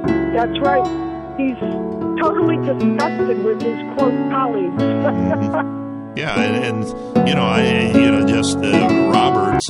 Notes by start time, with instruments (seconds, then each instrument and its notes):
Already playing: upright piano F#3 A3 E4, felt piano C#4 E4 F#4
0.04 upright piano C#2, felt piano F#3
0.08 nylon-string guitar E4
0.65 nylon-string guitar F#4
0.85 nylon-string guitar E4
1.61 upright piano F#3 A3 E4
2.01 felt piano E4
2.25 felt piano G#4
2.41 upright piano B2
2.80 nylon-string guitar A3
2.99 nylon-string guitar B3
3.19 felt piano F#4
3.60 nylon-string guitar D4
3.97 upright piano D3 B3 C#4, nylon-string guitar C#4
4.76 upright piano A2, nylon-string guitar C#4
6.35 upright piano A3 B3 C#4, nylon-string guitar B3, felt piano C#4
7.15 upright piano F#1 F#2, nylon-string guitar B3
7.55 felt piano A3
7.94 upright piano F#3 A3 C#4, nylon-string guitar C#4
8.72 upright piano F#3 A3 C#4, felt piano C#4, nylon-string guitar E4
8.81 nylon-string guitar F#4
8.89 nylon-string guitar E4
8.98 felt piano E4
9.13 nylon-string guitar F#4
9.24 felt piano F#4
9.52 upright piano C#2